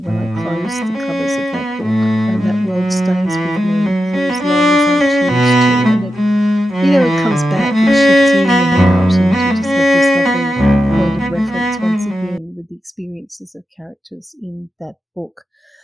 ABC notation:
X:1
M:6/8
L:1/16
Q:3/8=69
K:A
V:1 name="Cello"
A,,2 E,2 B, A, C4 B,2 | [A,,A,]4 G,2 F,4 E,2 | G,2 F,2 C B, D4 C2 | [B,,B,]4 A,2 G,4 F,2 |
E,2 D,2 B, A, C4 B,2 | F,,2 F,2 B, A, C4 B,2 | C,,2 E,2 B, A, B,2 A, G, F,2 |]